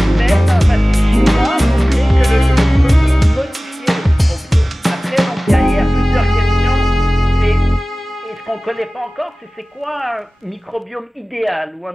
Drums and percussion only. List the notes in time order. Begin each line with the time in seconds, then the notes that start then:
0.15 snare
0.28 snare, ride, shaker
0.47 snare, shaker
0.61 kick, ride, shaker
0.94 ride, shaker
1.13 shaker
1.26 snare, ride, shaker
1.45 ride
1.58 snare, ride, shaker
1.78 snare, shaker
1.92 ride, shaker
2.10 kick
2.24 ride, shaker
2.42 shaker
2.57 snare, ride, shaker
2.75 kick
2.89 kick, ride, shaker
3.08 shaker
3.22 kick, ride, shaker
3.54 ride, shaker
3.73 shaker
3.87 snare, ride, shaker
4.05 kick
4.20 kick, open hi-hat, shaker
4.38 shaker
4.52 kick, ride, shaker
4.71 ride
4.84 snare, ride, shaker
5.03 snare, shaker
5.17 snare, ride, shaker
5.37 snare
5.49 kick, shaker
5.68 shaker